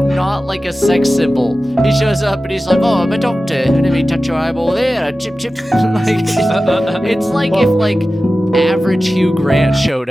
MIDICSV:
0, 0, Header, 1, 2, 480
1, 0, Start_track
1, 0, Key_signature, 4, "minor"
1, 0, Tempo, 626305
1, 1368, Time_signature, 6, 3, 24, 8
1, 2327, Tempo, 666667
1, 4727, Tempo, 621118
1, 6647, Tempo, 645856
1, 7412, End_track
2, 0, Start_track
2, 0, Title_t, "Felt piano"
2, 0, Program_c, 0, 0
2, 0, Note_on_c, 0, 37, 39
2, 0, Note_on_c, 0, 73, 69
2, 57, Control_c, 0, 64, 127
2, 617, Note_off_c, 0, 37, 0
2, 628, Note_on_c, 0, 68, 68
2, 633, Note_off_c, 0, 73, 0
2, 636, Note_on_c, 0, 56, 35
2, 641, Note_on_c, 0, 59, 37
2, 646, Note_on_c, 0, 61, 43
2, 1338, Note_off_c, 0, 56, 0
2, 1341, Note_off_c, 0, 59, 0
2, 1343, Note_off_c, 0, 61, 0
2, 1359, Note_on_c, 0, 76, 75
2, 1365, Note_off_c, 0, 68, 0
2, 1366, Note_on_c, 0, 37, 51
2, 1384, Control_c, 0, 64, 0
2, 1504, Control_c, 0, 64, 127
2, 2061, Note_off_c, 0, 37, 0
2, 2070, Note_on_c, 0, 73, 80
2, 2079, Note_off_c, 0, 76, 0
2, 2080, Note_on_c, 0, 54, 41
2, 2082, Note_on_c, 0, 57, 37
2, 2084, Note_on_c, 0, 61, 39
2, 2766, Note_on_c, 0, 37, 34
2, 2771, Note_off_c, 0, 54, 0
2, 2772, Note_off_c, 0, 57, 0
2, 2773, Note_off_c, 0, 61, 0
2, 2776, Note_on_c, 0, 52, 28
2, 2781, Note_off_c, 0, 73, 0
2, 2783, Note_on_c, 0, 59, 28
2, 2792, Note_on_c, 0, 73, 57
2, 2794, Note_on_c, 0, 61, 31
2, 2815, Control_c, 0, 64, 0
2, 2932, Control_c, 0, 64, 127
2, 3494, Note_off_c, 0, 73, 0
2, 3505, Note_on_c, 0, 73, 60
2, 4215, Note_off_c, 0, 37, 0
2, 4220, Note_off_c, 0, 52, 0
2, 4223, Note_off_c, 0, 59, 0
2, 4228, Note_off_c, 0, 61, 0
2, 4257, Note_off_c, 0, 73, 0
2, 4257, Note_on_c, 0, 78, 72
2, 4267, Note_on_c, 0, 45, 44
2, 4275, Control_c, 0, 64, 0
2, 4410, Control_c, 0, 64, 127
2, 4501, Note_on_c, 0, 52, 37
2, 4725, Note_off_c, 0, 78, 0
2, 4725, Note_on_c, 0, 76, 61
2, 4730, Note_on_c, 0, 56, 37
2, 4875, Note_off_c, 0, 52, 0
2, 4965, Note_on_c, 0, 73, 71
2, 4968, Note_off_c, 0, 76, 0
2, 4978, Note_on_c, 0, 64, 43
2, 5114, Note_off_c, 0, 56, 0
2, 5227, Note_on_c, 0, 56, 39
2, 5356, Note_off_c, 0, 64, 0
2, 5450, Note_on_c, 0, 52, 40
2, 5600, Note_off_c, 0, 56, 0
2, 5658, Note_off_c, 0, 45, 0
2, 5679, Note_on_c, 0, 71, 59
2, 5684, Note_off_c, 0, 73, 0
2, 5688, Note_off_c, 0, 52, 0
2, 5690, Note_on_c, 0, 44, 49
2, 5700, Control_c, 0, 64, 0
2, 5811, Control_c, 0, 64, 127
2, 5928, Note_on_c, 0, 52, 37
2, 6169, Note_on_c, 0, 54, 41
2, 6308, Note_off_c, 0, 52, 0
2, 6386, Note_off_c, 0, 71, 0
2, 6397, Note_on_c, 0, 71, 74
2, 6408, Note_on_c, 0, 64, 48
2, 6551, Note_off_c, 0, 54, 0
2, 6656, Note_on_c, 0, 54, 46
2, 6795, Note_off_c, 0, 64, 0
2, 6897, Note_on_c, 0, 52, 41
2, 7040, Note_off_c, 0, 54, 0
2, 7104, Note_off_c, 0, 44, 0
2, 7126, Note_on_c, 0, 76, 67
2, 7130, Note_off_c, 0, 71, 0
2, 7136, Note_off_c, 0, 52, 0
2, 7138, Note_on_c, 0, 37, 52
2, 7147, Control_c, 0, 64, 0
2, 7263, Control_c, 0, 64, 127
2, 7379, Note_on_c, 0, 44, 41
2, 7412, Note_off_c, 0, 37, 0
2, 7412, Note_off_c, 0, 44, 0
2, 7412, Note_off_c, 0, 76, 0
2, 7412, End_track
0, 0, End_of_file